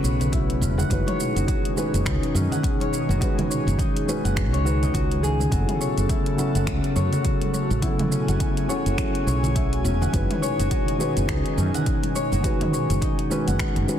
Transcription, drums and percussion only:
0.03 muted conga, shaker
0.20 closed hi-hat, low conga, shaker
0.32 kick, closed hi-hat, shaker
0.50 closed hi-hat
0.62 shaker
0.78 muted conga, high conga, low conga, shaker
0.90 kick, closed hi-hat, shaker
1.07 closed hi-hat, mid tom, muted conga
1.20 shaker
1.37 closed hi-hat, shaker
1.48 kick, closed hi-hat, shaker
1.65 closed hi-hat
1.76 muted conga, shaker
1.94 closed hi-hat, shaker
2.06 finger snap, kick, closed hi-hat, high conga, shaker
2.23 closed hi-hat
2.35 muted conga, low conga, shaker
2.52 closed hi-hat, low conga, shaker
2.63 kick, closed hi-hat, shaker
2.80 closed hi-hat, high conga
2.93 muted conga, shaker
3.09 muted conga, high conga, shaker
3.21 kick, closed hi-hat, shaker
3.38 closed hi-hat, mid tom, muted conga, low conga
3.51 shaker
3.66 closed hi-hat, high conga, shaker
3.79 kick, closed hi-hat, shaker
3.97 closed hi-hat
4.08 muted conga, shaker
4.25 closed hi-hat, shaker
4.36 finger snap, kick, closed hi-hat, shaker
4.54 closed hi-hat
4.65 muted conga, shaker
4.83 closed hi-hat, low conga, shaker
4.94 kick, closed hi-hat, shaker
5.11 closed hi-hat
5.24 shaker
5.39 muted conga, high conga, low conga, shaker
5.52 kick, closed hi-hat, shaker
5.68 closed hi-hat, mid tom, muted conga
5.81 shaker
5.98 closed hi-hat, shaker
6.09 kick, closed hi-hat, shaker
6.26 closed hi-hat
6.38 muted conga, shaker
6.55 closed hi-hat, shaker
6.67 finger snap, kick, closed hi-hat, high conga, shaker
6.84 closed hi-hat
6.96 muted conga, low conga, shaker
7.13 closed hi-hat, low conga, shaker
7.25 kick, closed hi-hat, shaker
7.42 closed hi-hat, high conga
7.54 muted conga, shaker
7.71 muted conga, high conga, shaker
7.82 kick, closed hi-hat, shaker
7.99 closed hi-hat, mid tom, muted conga, low conga
8.12 shaker
8.28 closed hi-hat, high conga, shaker
8.40 kick, closed hi-hat, shaker
8.57 closed hi-hat
8.69 muted conga, shaker
8.86 closed hi-hat, shaker
8.98 finger snap, kick, closed hi-hat, shaker
9.15 closed hi-hat
9.27 muted conga, shaker
9.43 closed hi-hat, low conga, shaker
9.56 kick, closed hi-hat, shaker
9.73 closed hi-hat
9.85 shaker
10.01 muted conga, high conga, low conga, shaker
10.13 kick, closed hi-hat, shaker
10.31 closed hi-hat, mid tom, muted conga
10.43 shaker
10.60 closed hi-hat, shaker
10.71 kick, closed hi-hat, shaker
10.88 closed hi-hat
10.99 muted conga, shaker
11.17 closed hi-hat, shaker
11.28 finger snap, kick, closed hi-hat, high conga, shaker
11.46 closed hi-hat
11.57 muted conga, low conga, shaker
11.74 closed hi-hat, low conga, shaker
11.86 kick, closed hi-hat, shaker
12.03 closed hi-hat, high conga
12.16 muted conga, shaker
12.32 muted conga, high conga, shaker
12.44 kick, closed hi-hat, shaker
12.61 closed hi-hat, mid tom, muted conga, low conga
12.74 shaker
12.90 closed hi-hat, high conga, shaker
13.02 kick, closed hi-hat, shaker
13.19 closed hi-hat
13.31 muted conga, shaker
13.48 closed hi-hat, mid tom, shaker
13.59 finger snap, kick, closed hi-hat, shaker
13.76 closed hi-hat
13.88 muted conga, high conga, shaker

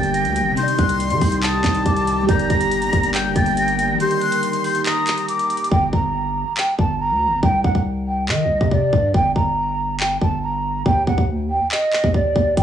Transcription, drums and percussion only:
0.03 closed hi-hat
0.14 closed hi-hat
0.25 closed hi-hat
0.36 closed hi-hat
0.57 closed hi-hat
0.68 closed hi-hat
0.78 kick, closed hi-hat
0.89 closed hi-hat
1.00 closed hi-hat
1.10 closed hi-hat
1.21 kick, open hi-hat
1.32 closed hi-hat
1.43 clap, closed hi-hat
1.64 kick, clap, closed hi-hat
1.75 closed hi-hat
1.86 kick, closed hi-hat
1.96 closed hi-hat
2.07 closed hi-hat
2.29 kick, closed hi-hat
2.39 closed hi-hat
2.50 kick, closed hi-hat
2.61 closed hi-hat
2.71 closed hi-hat
2.82 closed hi-hat
2.93 kick, closed hi-hat
3.03 closed hi-hat
3.14 clap, closed hi-hat
3.36 kick, closed hi-hat
3.46 closed hi-hat
3.57 closed hi-hat
3.68 closed hi-hat
3.79 closed hi-hat
4.00 closed hi-hat
4.11 closed hi-hat
4.21 closed hi-hat
4.32 closed hi-hat
4.43 closed hi-hat
4.53 closed hi-hat
4.64 open hi-hat
4.75 closed hi-hat
4.86 clap, closed hi-hat
5.07 clap, closed hi-hat
5.18 closed hi-hat
5.28 closed hi-hat
5.39 closed hi-hat
5.50 closed hi-hat
5.57 closed hi-hat
5.64 closed hi-hat
5.71 kick
5.93 kick
6.57 clap
6.79 kick
7.43 kick
7.64 kick
7.75 kick
8.29 clap
8.61 kick
8.71 kick
8.93 kick
9.14 kick
9.36 kick
10.00 clap
10.21 kick
10.86 kick
11.07 kick
11.18 kick
11.71 clap
11.93 clap
12.04 kick
12.14 kick
12.36 kick
12.57 kick, closed hi-hat

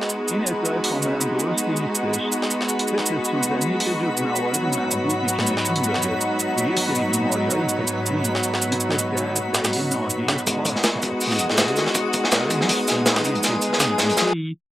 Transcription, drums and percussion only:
0.01 snare
0.10 shaker
0.28 shaker
0.47 shaker
0.65 shaker
0.84 open hi-hat
1.03 shaker
1.21 shaker
1.39 shaker
1.58 shaker
1.77 shaker
1.95 shaker
2.14 shaker
2.32 shaker
2.42 snare
2.51 shaker
2.61 snare
2.69 shaker
2.79 closed hi-hat
2.88 shaker
2.98 snare
3.06 shaker
3.25 shaker
3.43 shaker
3.62 shaker
3.80 open hi-hat
4.17 shaker
4.36 shaker
4.54 shaker
4.73 shaker
4.91 shaker
5.10 shaker
5.28 shaker
5.39 snare
5.47 shaker
5.57 snare
5.65 shaker
5.76 closed hi-hat
5.84 shaker
5.94 snare
6.03 shaker
6.21 shaker
6.40 shaker
6.58 shaker
6.77 open hi-hat
6.95 shaker
7.14 shaker
7.32 shaker
7.51 shaker
7.69 shaker
7.88 shaker
8.06 shaker
8.25 shaker
8.35 snare
8.43 shaker
8.54 snare
8.62 shaker
8.72 closed hi-hat
8.80 shaker
8.90 snare
8.99 shaker
9.17 shaker
9.36 shaker
9.54 snare, shaker
9.65 snare, shaker
9.73 open hi-hat
9.91 shaker
10.10 shaker
10.28 snare
10.39 shaker
10.47 kick, closed hi-hat, shaker
10.65 kick, closed hi-hat, shaker
10.76 snare
10.84 snare, closed hi-hat, shaker
11.02 kick, closed hi-hat, shaker
11.21 open hi-hat, shaker
11.31 snare
11.39 closed hi-hat, shaker
11.49 snare
11.58 snare, closed hi-hat, shaker
11.68 closed hi-hat
11.76 snare, closed hi-hat, shaker
11.86 snare
11.94 kick, closed hi-hat, shaker
12.13 kick, closed hi-hat, shaker
12.24 snare
12.31 snare, closed hi-hat, shaker
12.50 kick, closed hi-hat, shaker
12.61 snare
12.69 closed hi-hat, open hi-hat
12.88 snare, closed hi-hat, shaker
13.06 snare, closed hi-hat, shaker
13.16 snare
13.25 closed hi-hat, shaker
13.35 closed hi-hat
13.43 snare, closed hi-hat, shaker
13.62 closed hi-hat, shaker
13.73 snare
13.80 snare, closed hi-hat, shaker
13.98 snare, closed hi-hat, shaker
14.09 closed hi-hat
14.17 snare, closed hi-hat, shaker
14.27 snare

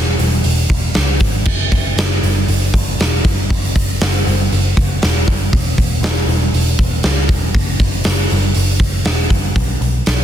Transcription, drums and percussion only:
0.19 open hi-hat
0.44 open hi-hat
0.69 kick, open hi-hat
0.94 snare, open hi-hat
1.20 kick, open hi-hat
1.45 kick, crash
1.72 kick, open hi-hat
1.98 snare, open hi-hat
2.23 open hi-hat
2.48 open hi-hat
2.74 kick, open hi-hat
3.00 snare, open hi-hat
3.25 kick, open hi-hat
3.50 kick, open hi-hat
3.76 kick, open hi-hat
4.01 snare, open hi-hat
4.27 open hi-hat
4.52 open hi-hat
4.77 kick, open hi-hat
5.02 snare, open hi-hat
5.28 kick, open hi-hat
5.53 kick, open hi-hat
5.78 kick, open hi-hat
6.03 snare, open hi-hat
6.29 open hi-hat
6.54 open hi-hat
6.79 kick, open hi-hat
7.03 snare, open hi-hat
7.29 kick, open hi-hat
7.55 kick, open hi-hat
7.80 kick, open hi-hat
8.04 snare, open hi-hat
8.30 open hi-hat
8.54 open hi-hat
8.79 kick, open hi-hat
9.05 snare, open hi-hat
9.30 kick, open hi-hat
9.56 kick, open hi-hat
9.82 open hi-hat
10.06 snare, open hi-hat

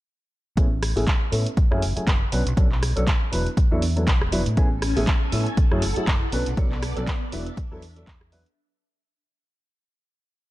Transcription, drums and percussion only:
0.57 kick, closed hi-hat
0.83 cross-stick, open hi-hat
0.97 open hi-hat
1.07 kick, clap, closed hi-hat
1.32 open hi-hat
1.46 closed hi-hat
1.57 kick, closed hi-hat
1.72 cross-stick
1.82 open hi-hat
1.97 closed hi-hat
2.07 kick, clap, closed hi-hat
2.32 open hi-hat
2.47 closed hi-hat
2.57 kick, closed hi-hat
2.72 clap
2.83 cross-stick, open hi-hat
2.97 closed hi-hat
3.07 kick, clap, closed hi-hat
3.33 open hi-hat
3.46 closed hi-hat
3.57 kick, closed hi-hat
3.82 open hi-hat
3.97 closed hi-hat
4.07 kick, clap, closed hi-hat
4.21 cross-stick
4.32 open hi-hat
4.46 closed hi-hat
4.57 kick, closed hi-hat
4.82 cross-stick, open hi-hat
4.97 open hi-hat
5.07 kick, clap, closed hi-hat
5.32 open hi-hat
5.46 closed hi-hat
5.57 kick, closed hi-hat
5.72 cross-stick
5.82 open hi-hat
5.96 closed hi-hat
6.07 kick, clap, closed hi-hat
6.32 open hi-hat
6.46 closed hi-hat
6.57 kick, closed hi-hat
6.72 clap
6.83 cross-stick, open hi-hat
6.97 closed hi-hat
7.07 kick, clap, closed hi-hat
7.32 open hi-hat
7.47 closed hi-hat
7.57 kick, closed hi-hat
7.82 open hi-hat
7.96 closed hi-hat
8.07 kick, clap, closed hi-hat
8.21 cross-stick
8.32 open hi-hat
8.46 closed hi-hat

